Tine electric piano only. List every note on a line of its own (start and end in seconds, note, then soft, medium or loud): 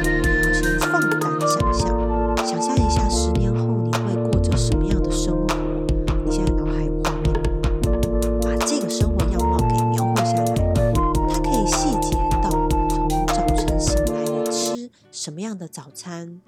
0.00 0.02 D#3 loud
0.00 0.70 D#3 loud
0.00 0.04 D#4 medium
0.00 0.71 D#4 medium
0.00 0.05 F4 medium
0.00 0.07 A#4 loud
0.00 1.62 C5 medium
0.05 0.71 F4 medium
0.05 0.72 A#4 loud
0.99 1.50 D#3 medium
0.99 1.51 D#4 medium
0.99 1.52 F4 medium
1.04 1.53 A#4 medium
1.58 1.84 A#3 medium
1.58 1.85 F4 medium
1.58 1.86 A4 medium
1.63 1.87 D5 loud
1.86 2.13 A#3 medium
1.86 2.14 F4 medium
1.86 2.15 A4 medium
1.91 2.15 D5 medium
2.16 2.84 A#3 medium
2.16 2.85 F4 medium
2.16 2.86 A4 medium
2.21 2.86 D5 medium
3.13 3.81 A#3 loud
3.13 3.82 F4 medium
3.13 3.83 A4 medium
3.18 3.84 F5 loud
4.11 4.62 A#3 medium
4.11 4.63 F4 medium
4.11 4.64 A4 medium
4.16 4.65 D5 medium
4.69 4.95 D#3 loud
4.69 4.96 D#4 medium
4.69 4.97 F4 medium
4.74 4.98 A#4 loud
4.99 5.25 D#3 medium
4.99 5.26 D#4 medium
4.99 5.26 F4 medium
5.04 5.27 C5 medium
5.28 5.96 D#3 medium
5.28 5.96 D#4 medium
5.28 5.97 F4 medium
5.33 5.98 C5 medium
6.25 6.93 D#3 loud
6.25 6.94 D#4 medium
6.25 6.95 F4 medium
6.30 6.96 A#4 loud
7.22 7.74 D#3 medium
7.22 7.75 D#4 medium
7.22 7.75 F4 medium
7.27 7.76 A#4 medium
7.81 8.07 A#3 medium
7.81 8.08 F4 medium
7.81 8.09 A4 medium
7.87 8.10 D5 loud
8.10 8.36 A#3 medium
8.10 8.37 F4 medium
8.10 8.38 A4 medium
8.15 8.39 D5 medium
8.39 9.07 A#3 medium
8.39 9.08 F4 medium
8.39 9.09 A4 medium
8.44 9.10 D5 medium
9.36 10.04 A#3 loud
9.36 10.05 F4 medium
9.36 10.06 A4 medium
9.41 10.07 F5 loud
10.34 10.86 A#3 medium
10.34 10.86 F4 medium
10.34 10.87 A4 medium
10.39 10.88 D5 medium
10.92 11.19 D#3 loud
10.92 11.20 D#4 medium
10.92 11.20 F4 medium
10.97 11.21 A#4 loud
11.22 11.48 D#3 medium
11.22 11.49 D#4 medium
11.22 11.50 F4 medium
11.27 11.51 C5 medium
11.51 12.19 D#3 medium
11.51 12.20 D#4 medium
11.51 12.21 F4 medium
11.56 12.22 C5 medium
12.48 13.16 D#3 loud
12.48 13.17 D#4 medium
12.48 13.18 F4 medium
12.54 13.19 A#4 loud
13.46 13.97 D#3 medium
13.46 13.98 D#4 medium
13.46 13.99 F4 medium
13.51 14.00 A#4 medium
14.05 14.31 A#3 medium
14.05 14.32 F4 medium
14.05 14.33 A4 medium
14.10 14.33 D5 loud
14.33 14.60 A#3 medium
14.33 14.60 F4 medium
14.33 14.61 A4 medium
14.38 14.62 D5 medium
14.63 14.75 A#3 medium
14.63 14.75 F4 medium
14.63 14.75 A4 medium
14.68 14.75 D5 medium